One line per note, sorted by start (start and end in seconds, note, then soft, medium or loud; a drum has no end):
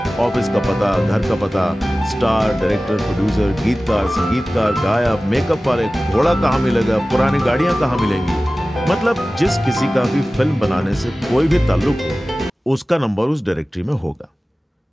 0.05 0.34 G2 loud
0.05 0.16 D3 medium
0.05 0.16 F3 medium
0.05 0.16 B3 medium
0.05 0.16 D4 medium
0.05 0.22 G4 medium
0.05 0.16 G4 medium
0.05 0.23 E5 medium
0.05 kick soft
0.05 snare medium
0.05 hi-hat pedal medium
0.05 ride medium
0.23 0.34 G4 medium
0.23 0.34 E5 medium
0.23 ride soft
0.34 1.48 B2 medium
0.34 0.54 C3 medium
0.34 0.63 C3 medium
0.34 0.54 G3 medium
0.34 0.55 B3 medium
0.34 0.92 D4 soft
0.34 0.55 E4 medium
0.34 0.93 E4 medium
0.34 0.52 G4 medium
0.34 0.55 G4 medium
0.34 0.53 E5 medium
0.34 kick soft
0.34 ride medium
0.54 0.63 B4 medium
0.54 0.64 D5 medium
0.63 0.92 B2 medium
0.63 0.75 C3 medium
0.63 0.75 G3 medium
0.63 0.75 B3 medium
0.63 0.75 E4 medium
0.63 0.76 G4 medium
0.63 0.81 B4 medium
0.63 0.83 D5 medium
0.63 kick soft
0.63 snare medium
0.63 hi-hat pedal medium
0.63 ride medium
0.82 0.93 B4 medium
0.82 0.94 D5 medium
0.82 ride soft
0.93 1.22 A2 loud
0.93 1.13 C3 medium
0.93 1.13 G3 medium
0.93 1.10 B3 soft
0.93 1.14 B3 medium
0.93 1.10 D4 soft
0.93 1.10 E4 medium
0.93 1.14 E4 medium
0.93 1.14 G4 medium
0.93 1.52 C5 loud
0.93 kick soft
0.93 ride medium
1.22 1.51 G2 loud
1.22 1.34 C3 medium
1.22 1.34 G3 medium
1.22 1.34 B3 medium
1.22 1.34 E4 medium
1.22 1.34 G4 medium
1.22 kick soft
1.22 snare medium
1.22 hi-hat pedal medium
1.22 ride medium
1.40 ride soft
1.52 1.81 E2 medium
1.52 1.72 C3 medium
1.52 1.72 G3 medium
1.52 2.28 B3 medium
1.52 1.72 B3 medium
1.52 2.28 D4 soft
1.52 1.72 E4 medium
1.52 2.29 E4 medium
1.52 1.73 G4 medium
1.52 kick soft
1.52 ride medium
1.81 2.10 D2 medium
1.81 1.93 C3 medium
1.81 1.93 G3 medium
1.81 1.93 B3 medium
1.81 1.93 E4 medium
1.81 1.93 G4 medium
1.81 2.00 G5 loud
1.81 kick soft
1.81 snare medium
1.81 hi-hat pedal medium
1.81 ride medium
1.97 1.99 G#5 medium
1.97 2.40 A5 loud
2.10 2.40 C2 loud
2.10 2.31 C3 medium
2.10 2.31 G3 medium
2.10 2.31 B3 medium
2.10 2.31 E4 medium
2.10 2.31 G4 medium
2.10 kick soft
2.10 ride medium
2.29 2.39 B3 soft
2.29 2.40 D4 soft
2.29 2.40 E4 medium
2.40 2.69 F1 medium
2.40 2.52 C3 medium
2.40 2.52 G3 medium
2.40 2.52 B3 medium
2.40 2.52 E4 medium
2.40 2.52 G4 medium
2.40 2.59 E5 medium
2.40 kick soft
2.40 snare medium
2.40 hi-hat pedal medium
2.40 ride medium
2.58 2.71 C5 loud
2.58 ride soft
2.69 2.87 G1 medium
2.69 2.90 D3 medium
2.69 2.90 F3 medium
2.69 2.90 A#3 medium
2.69 2.91 D4 medium
2.69 2.91 G4 medium
2.69 2.88 D5 medium
2.69 kick soft
2.69 ride medium
2.85 2.86 C#5 medium
2.85 muted upright bass stroke soft
2.89 3.74 D5 medium
2.98 3.28 A1 medium
2.98 3.11 D3 medium
2.98 3.11 F3 medium
2.98 3.11 A#3 medium
2.98 3.11 D4 medium
2.98 3.11 G4 medium
2.98 kick soft
2.98 snare medium
2.98 hi-hat pedal medium
2.98 ride medium
3.16 3.83 A3 medium
3.16 3.84 A#3 medium
3.16 3.84 F4 medium
3.28 3.57 A#1 medium
3.28 3.48 D3 medium
3.28 3.49 F3 medium
3.28 3.49 A#3 medium
3.28 3.49 D4 medium
3.28 3.49 G4 medium
3.28 kick soft
3.28 ride medium
3.57 3.87 C2 medium
3.57 3.69 D3 medium
3.57 3.69 F3 medium
3.57 3.69 A#3 medium
3.57 3.70 D4 medium
3.57 3.70 G4 medium
3.57 kick soft
3.57 snare medium
3.57 hi-hat pedal medium
3.57 ride medium
3.75 ride soft
3.86 4.16 D2 medium
3.86 4.07 D3 medium
3.86 4.09 F3 medium
3.86 4.08 A3 medium
3.86 4.09 C4 soft
3.86 4.08 C4 medium
3.86 4.09 E4 medium
3.86 4.08 F4 medium
3.86 4.08 A4 medium
3.86 4.06 C6 loud
3.86 kick soft
3.86 ride medium
4.02 4.04 C#6 medium
4.06 4.17 D6 loud
4.14 4.45 E2 medium
4.14 4.28 D3 medium
4.14 4.28 A3 medium
4.14 4.29 C4 medium
4.14 4.16 D#6 medium
4.14 kick soft
4.14 snare medium
4.14 hi-hat pedal medium
4.14 ride medium
4.18 4.29 F4 medium
4.18 4.29 A4 medium
4.18 4.35 E6 loud
4.35 ride medium
4.46 4.75 F2 loud
4.46 4.66 D3 medium
4.46 4.66 A3 medium
4.46 4.66 C4 medium
4.46 4.67 F4 medium
4.46 4.67 A4 medium
4.46 kick soft
4.46 ride medium
4.61 4.63 D#6 medium
4.66 4.76 E6 loud
4.75 5.04 A2 medium
4.75 4.87 D3 medium
4.75 4.87 A3 medium
4.75 4.87 C4 medium
4.75 4.87 F4 medium
4.75 4.88 A4 medium
4.75 5.05 C6 loud
4.75 kick soft
4.75 snare medium
4.75 hi-hat pedal medium
4.75 ride medium
4.94 ride soft
5.05 5.34 G2 medium
5.05 5.25 D3 medium
5.05 5.63 F3 soft
5.05 5.25 F3 medium
5.05 5.63 A3 medium
5.05 5.25 B3 medium
5.05 5.64 B3 medium
5.05 5.26 D4 medium
5.05 5.26 G4 medium
5.05 kick soft
5.05 ride medium
5.34 5.63 F2 medium
5.34 5.46 D3 medium
5.34 5.46 F3 medium
5.34 5.46 B3 medium
5.34 5.46 D4 medium
5.34 5.46 G4 medium
5.34 kick soft
5.34 snare medium
5.34 hi-hat pedal medium
5.34 ride medium
5.53 ride medium
5.64 5.93 E2 medium
5.64 5.84 D3 medium
5.64 5.84 F3 medium
5.64 5.81 F3 soft
5.64 5.81 A3 soft
5.64 5.84 B3 medium
5.64 5.81 B3 medium
5.64 5.84 D4 medium
5.64 5.84 G4 medium
5.64 kick soft
5.64 ride medium
5.83 5.94 A5 medium
5.94 6.22 D2 loud
5.94 6.05 D3 medium
5.94 6.05 F3 medium
5.94 6.05 B3 medium
5.94 6.05 D4 medium
5.94 6.05 G4 medium
5.94 6.12 G5 medium
5.94 kick soft
5.94 snare medium
5.94 hi-hat pedal soft
5.94 ride medium
6.12 6.23 D6 medium
6.12 ride soft
6.23 6.51 A1 medium
6.23 6.44 C3 medium
6.23 6.43 E3 medium
6.23 6.43 G3 medium
6.23 6.45 G3 soft
6.23 6.45 B3 medium
6.23 6.43 C4 medium
6.23 6.43 E4 medium
6.23 6.43 A4 medium
6.23 6.41 E6 medium
6.23 kick soft
6.23 ride medium
6.42 6.70 E6 loud
6.52 6.81 C2 medium
6.52 6.63 E3 medium
6.52 6.63 G3 medium
6.52 6.64 C4 medium
6.52 6.64 E4 medium
6.52 6.64 A4 medium
6.52 kick soft
6.52 snare medium
6.52 hi-hat pedal medium
6.52 ride medium
6.69 6.80 C3 soft
6.69 6.80 G3 soft
6.69 6.80 B3 medium
6.69 ride medium
6.81 7.10 B1 medium
6.81 7.01 E3 medium
6.81 7.01 G3 medium
6.81 7.02 C4 medium
6.81 7.02 E4 medium
6.81 7.02 A4 medium
6.81 kick soft
6.81 ride medium
6.99 7.10 A5 medium
7.10 7.39 A1 medium
7.10 7.22 E3 medium
7.10 7.22 G3 medium
7.10 7.22 C4 medium
7.10 7.22 E4 medium
7.10 7.22 A4 medium
7.10 7.28 G5 medium
7.10 kick soft
7.10 snare medium
7.10 hi-hat pedal soft
7.10 ride medium
7.29 7.40 D6 medium
7.29 ride medium
7.39 7.69 D2 medium
7.39 7.60 D3 medium
7.39 7.61 E3 medium
7.39 7.62 F#3 soft
7.39 7.60 A3 medium
7.39 7.60 C4 medium
7.39 7.62 C4 medium
7.39 7.60 F#4 medium
7.39 7.60 A4 medium
7.39 7.59 E6 medium
7.39 kick soft
7.39 ride medium
7.59 7.87 D6 loud
7.69 7.98 B1 medium
7.69 7.81 D3 medium
7.69 7.81 A3 medium
7.69 7.81 C4 medium
7.69 7.81 F#4 medium
7.69 7.81 A4 medium
7.69 kick soft
7.69 snare medium
7.69 hi-hat pedal medium
7.69 ride medium
7.87 7.97 E3 soft
7.87 7.98 F#3 medium
7.87 7.98 C4 medium
7.94 8.19 D3 medium
7.94 7.97 B5 medium
7.94 kick soft
7.94 ride medium
7.99 8.16 C2 loud
7.99 8.19 A3 medium
7.99 8.19 C4 medium
7.99 8.19 F#4 medium
7.99 8.19 A4 medium
7.99 8.27 C6 loud
8.17 muted upright bass stroke soft
8.28 8.56 D2 loud
8.28 8.39 D3 medium
8.28 8.39 A3 medium
8.28 8.39 C4 medium
8.28 8.40 F#4 medium
8.28 8.40 A4 medium
8.28 8.46 A5 medium
8.28 kick soft
8.28 snare medium
8.28 hi-hat pedal medium
8.28 ride medium
8.46 8.58 C6 medium
8.46 ride soft
8.57 8.86 G2 medium
8.57 8.77 D3 medium
8.57 8.77 F3 medium
8.57 8.78 B3 medium
8.57 8.78 D4 medium
8.57 8.78 G4 medium
8.57 8.75 A5 medium
8.57 kick soft
8.57 ride medium
8.74 9.14 F3 medium
8.74 9.15 A3 medium
8.74 9.16 B3 medium
8.74 9.03 B4 medium
8.74 9.04 G5 medium
8.86 9.15 E2 medium
8.86 8.98 D3 medium
8.86 8.98 F3 medium
8.86 8.98 B3 loud
8.86 8.98 D4 loud
8.86 8.98 G4 medium
8.86 kick soft
8.86 snare medium
8.86 hi-hat pedal medium
8.86 ride medium
9.05 ride medium
9.16 9.45 F2 loud
9.16 9.36 D3 medium
9.16 9.32 F3 soft
9.16 9.37 F3 medium
9.16 9.33 A3 soft
9.16 9.37 B3 medium
9.16 9.33 B3 medium
9.16 9.37 D4 medium
9.16 9.37 G4 medium
9.16 9.35 D#6 loud
9.16 kick soft
9.16 ride medium
9.35 9.46 G5 medium
9.43 9.74 A2 loud
9.43 9.57 D3 medium
9.43 9.57 F3 medium
9.43 9.57 B3 medium
9.43 9.57 D4 medium
9.43 9.57 G4 medium
9.43 9.45 E5 medium
9.43 kick soft
9.43 snare medium
9.43 hi-hat pedal medium
9.43 ride medium
9.47 9.64 F5 loud
9.63 9.75 G5 loud
9.63 ride soft
9.74 10.03 C3 medium
9.74 9.95 C3 medium
9.74 10.89 E3 medium
9.74 9.95 G3 medium
9.74 9.95 B3 medium
9.74 10.89 B3 soft
9.74 10.89 D4 medium
9.74 9.96 E4 medium
9.74 9.96 G4 medium
9.74 10.31 E5 medium
9.74 10.33 C6 loud
9.74 kick soft
9.74 ride medium
10.04 10.33 B2 loud
10.04 10.16 C3 medium
10.04 10.16 G3 medium
10.04 10.16 B3 medium
10.04 10.16 E4 loud
10.04 10.16 G4 medium
10.04 kick soft
10.04 snare medium
10.04 hi-hat pedal medium
10.04 ride medium
10.22 ride medium
10.34 10.62 A2 loud
10.34 10.54 C3 medium
10.34 10.54 G3 medium
10.34 10.54 B3 medium
10.34 10.54 E4 medium
10.34 10.55 G4 medium
10.34 kick soft
10.34 ride medium
10.63 10.92 G2 loud
10.63 10.74 C3 medium
10.63 10.74 G3 medium
10.63 10.74 B3 medium
10.63 10.74 E4 medium
10.63 10.74 G4 medium
10.63 hi-hat pedal medium
10.63 mid tom soft
10.81 mid tom medium
10.92 11.21 C2 medium
10.92 11.13 C3 medium
10.92 11.13 E3 medium
10.92 11.13 A3 medium
10.92 11.13 E4 medium
10.92 11.13 G4 medium
10.92 kick medium
10.92 crash medium
11.22 11.50 B1 medium
11.22 11.33 C3 medium
11.22 11.34 E3 medium
11.22 11.38 G3 medium
11.22 11.39 A3 medium
11.22 11.34 A3 medium
11.22 11.39 C4 medium
11.22 11.39 E4 medium
11.22 11.34 E4 medium
11.22 11.39 G4 medium
11.22 11.34 G4 medium
11.22 kick soft
11.22 snare medium
11.22 hi-hat pedal medium
11.22 ride medium
11.40 ride medium
11.51 11.80 A1 medium
11.51 11.72 C3 medium
11.51 11.72 E3 medium
11.51 11.72 A3 medium
11.51 11.72 E4 medium
11.51 11.72 G4 medium
11.51 11.69 C5 medium
11.51 kick soft
11.51 ride medium
11.70 11.81 E4 soft
11.80 12.09 G1 medium
11.80 11.92 C3 medium
11.80 11.92 E3 medium
11.80 11.92 A3 medium
11.80 11.93 E4 medium
11.80 11.99 G4 medium
11.80 11.93 G4 medium
11.80 kick soft
11.80 snare medium
11.80 hi-hat pedal medium
11.80 ride medium
11.98 12.10 C5 loud
11.98 ride soft
12.10 12.39 F1 medium
12.10 12.30 F3 medium
12.10 12.30 C4 medium
12.10 12.30 E4 medium
12.10 12.31 A4 medium
12.10 12.28 B4 medium
12.10 kick soft
12.10 ride medium
12.29 12.39 A4 loud
12.39 12.50 C2 medium
12.39 12.50 F3 medium
12.39 12.50 C4 medium
12.39 12.50 E4 medium
12.39 12.50 G4 medium
12.39 12.50 A4 medium
12.39 kick soft
12.39 snare medium
12.39 hi-hat pedal medium
12.39 ride medium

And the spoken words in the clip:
ऑफ़िस का पता, घर का पता, स्टार, डायरेक्टर, प्रोड्यूसर, गीतकार, संगीतकार, गायक, मेकअप वाले, घोड़ा कहाँ मिलेगा, पुरानी गाड़ियाँ कहाँ मिलेंगी? मतलब जिस किसी का भी फ़िल्म बनाने से कोई भी ताल्लुक हो, उसका नंबर उस डायरेक्टरी में होगा।